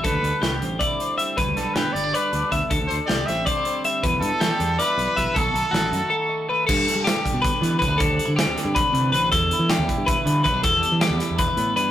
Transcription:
<<
  \new Staff \with { instrumentName = "Clean electric guitar" } { \time 7/8 \key e \minor \tempo 4 = 159 a'4 g'4 d''4 e''8 | b'4 g'4 d''4 e''8 | a'4 g'4 d''4 e''8 | b'4 g'4 d''4 e''8 |
a'4 fis'4 a'4 b'8 | a'4 g'4 b'4 b'8 | a'4 g'4 b'4 b'8 | a'4 g'4 b'4 b'8 |
a'4 g'4 b'4 b'8 | }
  \new Staff \with { instrumentName = "Trumpet" } { \time 7/8 \key e \minor b'4. r2 | r8 a'8 b'8 d''8 b'4 r8 | r8 c''8 d''8 e''8 c''4 r8 | r8 a'4. b'4. |
a'2. r8 | r2. r8 | r2. r8 | r2. r8 |
r2. r8 | }
  \new Staff \with { instrumentName = "Clean electric guitar" } { \time 7/8 \key e \minor << { g4 g8 c'8 e'8 c'8 g8~ | g4 b8 b16 d'16 fis'8 d'8 b8 | r4 g8 c'8 d'16 e'16 c'8 g8~ | g4 g8 d'8 e'8 b16 d'16 g8 |
<dis a dis' fis'>4 a8 dis'8 fis'8 dis'8 a8 | r8 a'8 d'4 g'8 b8 b16 d'16 | <d g c' d'>8 d'16 e'16 c'4 d'8 g8 c'8 | r8 e'8 d'4 e'8 g8 b16 d'16 |
r8 g'8 d'4 d'16 e'16 b8 d'8 | } \\ { d,8 d2. | g,8 d2. | d,8 d2. | e,8 e2. |
b,8 dis2. | g,4. d4 d,4 | d,4. d4 a,4 | e,4. e4 b,4 |
e,4. e4 e,4 | } >> }
  \new Staff \with { instrumentName = "Fingered electric bass" } { \clef bass \time 7/8 \key e \minor d,16 d,16 d,16 r16 c,8 a,,8 r4. | g,,16 d,16 b,,16 r16 g,16 r16 g,,8 r8 d,16 r16 d,16 r16 | d,16 d,16 d,16 r16 c,8 a,,8 r4. | e,16 b,,16 g,16 r16 e16 r16 e,8 r8 b,,16 r16 b,,16 r16 |
b,,16 b,,16 b,,16 r16 a,,8 fis,16 r4. r16 | g,8 r16 g8 g,16 r16 b,8 r16 e8 d,8 | d,8 r16 d8 d,16 r16 g,8 r16 c8 a,,8 | e,8 r16 e8 e,16 r16 g,8 r16 d8 b,,8 |
e,8 r16 e8 e,16 r16 e,8 r16 a,8 g,8 | }
  \new DrumStaff \with { instrumentName = "Drums" } \drummode { \time 7/8 <hh bd>8 hh8 <hh sn>8 hh8 <hh bd>8 hh8 hh8 | <hh bd>8 <hh sn>8 <hh sn>8 hh8 hh8 hh8 <hh bd>8 | <hh bd>8 hh8 <hh sn>8 <hh sn>8 <hh bd>8 hh8 hh8 | <hh bd>8 hh8 <hh sn>8 hh8 <hh sn>8 hh8 <hh bd sn>8 |
<hh bd>8 hh8 <hh sn>8 hh8 r4. | <cymc bd>8 <hh sn>8 <hh sn>8 <hh bd>8 <hh bd>8 <hh sn>8 <hh bd>8 | <hh bd>8 hh8 <hh sn>8 <hh sn>8 <hh bd>8 hh8 hh8 | <hh bd>8 hh8 <hh sn>8 <hh bd>8 <hh bd>8 hh8 <hh bd>8 |
<hh bd>8 hh8 <hh sn>8 <hh sn>8 <hh bd>8 hh8 hh8 | }
>>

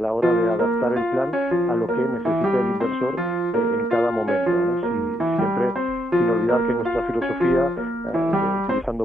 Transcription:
\new Staff \with { instrumentName = "Grand piano" } { \time 4/4 \key bes \dorian \tempo 4 = 163 r8 <f f'>4 <bes bes'>4 <f' f''>4 <des' des''>8 | <f f'>4 <bes bes'>4 <e e'>8 <g g'>4 <c' c''>8~ | <c' c''>8 <f f'>4 <bes bes'>4 <f' f''>4 <des' des''>8 | <f f'>4 <bes bes'>4 <e e'>8 <g g'>4 <c' c''>8~ |
<c' c''>8 <f f'>4 <bes bes'>4 <f' f''>4 <des' des''>8 | <f f'>4 <bes bes'>4 <e e'>8 <g g'>4 <c' c''>8 | }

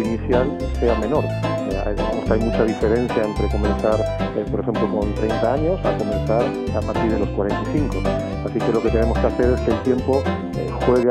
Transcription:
<<
  \new Staff \with { instrumentName = "Steel-string acoustic guitar" } { \time 4/4 \key c \major \tempo 4 = 218 a'8 r4. c''8 d''8 f''8 ees''8 | e''8 f''8 e''8 ees''8 d''8 r8 e''8 des''8 | d''8 e''8 f''8 fis''8 f''8 fis''8 g''8 a''8 | g''8 f''8 d''8 f''8 e''8 g''8 r4 |
r2 g'8 b'8 e''8 des''8 | d''4. e''8 f''8 d''8 b'8 g'8 | a'8 c''8 b'8 c''4 r8 c''8 bes'8 | b'8 d''8 e''8 des''8 d''8 g'8 b'8 d''8 |
e''8 c''8 g'8 e'8 e'8 f'8 g'8 aes'8 | a'8 c''8 r4 c''8 f'8 a'8 c''8 | }
  \new Staff \with { instrumentName = "Mandolin" } { \time 4/4 \key c \major r4 <c' f' c'' a''>8 r4. <c' f' c'' a''>8 r8 | r4 <c' e' c'' a''>8 r4. <c' e' c'' a''>8 r8 | r4 <b f' b' g''>8 r4. <b f' b' g''>8 r8 | r4 <c' e' c'' g''>8 r4. <c' e' c'' g''>8 r8 |
r4 <c' e' c'' g''>8 r4. <c' e' c'' g''>8 r8 | r4 <b g' d'' g''>8 r4. <b g' d'' g''>8 r8 | r4 <c' f' c'' a''>8 r4. <c' f' c'' a''>8 r8 | r4 <b g' d'' g''>8 r4. <b g' d'' g''>8 r8 |
r4 <c' e' d'' g''>8 r4. <c' e' d'' g''>8 r8 | r4 <a f' c'' g''>8 r4. <a f' c'' g''>8 r8 | }
  \new Staff \with { instrumentName = "Fiddle" } { \time 4/4 \key c \major c''8 r4. f''8 f''8 a''8 f''8 | a''8 a''8 a''8 f''8 a''8 r8 a''8 e''8 | f''8 g''8 b''8 a''8 b''8 a''8 b''8 c'''8 | c'''8 a''8 g''8 a''8 g''8 b''8 r4 |
r2 c'8 d'8 g'8 e'8 | g'4. g'8 b'8 f'8 d'8 b8 | c'8 e'8 f'8 f'4 r8 f'8 c'8 | d'8 f'8 g'8 e'8 g'8 b8 d'8 f'8 |
g'8 e'8 c'8 g8 g8 a8 c'8 b8 | c'8 e'8 r4 f'8 a8 c'8 e'8 | }
  \new Staff \with { instrumentName = "Five-string banjo" } { \time 4/4 \key c \major r4 <a c' f'>8 r4. <a c' f'>8 r8 | r4 <a c' e'>8 r4. <a c' e'>8 r8 | r4 <g b d'>8 r4. <g b d'>8 r8 | r4 <g c' e'>8 r4. <g c' e'>8 r8 |
r4 <g c' e'>8 r4. <g c' e'>8 r8 | r4 <g b d'>8 r4. <g b d'>8 r8 | r4 <a c' f'>8 r4. <a c' f'>8 r8 | r4 <g b d'>8 r4. <g b d'>8 r8 |
r4 <g c' d'>8 r4. <g c' d'>8 r8 | r4 <g c' f'>8 r4. <g c' f'>8 r8 | }
  \new Staff \with { instrumentName = "Steel-string acoustic guitar" } { \time 4/4 \key c \major << { r4 <f a c' f'>8 <c' f'>8 r4 <f a c' f'>8 <c' f'>8 | r4 <e a c' e'>8 <c' e'>8 r4 <e a c' e'>8 <c' e'>8 | r4 <g b f'>8 <b f'>8 r2 | r4 <e g c' e'>4 r4 <e g c' e'>4 |
r4 <e g c' e'>8 <c' e'>8 r2 | r4 <d g b g'>8 <b g'>8 r4 <d g b g'>8 <b g'>8 | r4 <f a c' f'>8 <c' f'>8 r4 <f a c' f'>8 <c' f'>8 | r4 <d g b g'>8 <b g'>8 r4 <d g b g'>8 <b g'>8 |
r4 <e g d' e'>8 <d' e'>8 r2 | r4 <f g c' f'>8 <c' f'>8 r2 | } \\ { f,2 c2 | a,2 e,2 | g2 e4 d4 | c2 g,2 |
c2 b,4 a,4 | g,2 d2 | f,2 c2 | g,2 d2 |
c2 a,4 g,4 | f,2 e,4 f,4 | } >> }
  \new Staff \with { instrumentName = "Upright bass" } { \clef bass \time 4/4 \key c \major f,,2 c,2 | a,,2 e,,2 | g,,2 d,2 | c,2 g,,2 |
c,2 b,,4 a,,4 | g,,2 d,2 | f,,4 c,4 b,,4 a,,4 | g,,2 d,2 |
c,2 d,4 e,4 | f,2 c,2 | }
>>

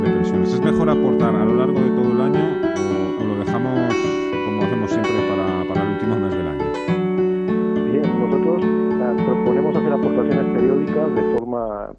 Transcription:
\new Staff \with { instrumentName = "Steel-string acoustic guitar" } { \time 4/4 \key g \major \tempo 4 = 105 <fis a d' fis' a'>8 fis'8 a8 d'8 fis8 fis'8 a8 a'8 | g8 e'16 fis'16 d'8 d'8 g8 e'16 fis'16 d'8 b'8 | g8 e'16 fis'16 d'8 d'8 g8 fis'8 d'8 a'16 b'16 | fis8 fis'8 a8 d'8 fis8 fis'8 a8 a'8 |
fis8 fis'8 a8 d'8 fis8 fis'8 a8 a'8 | }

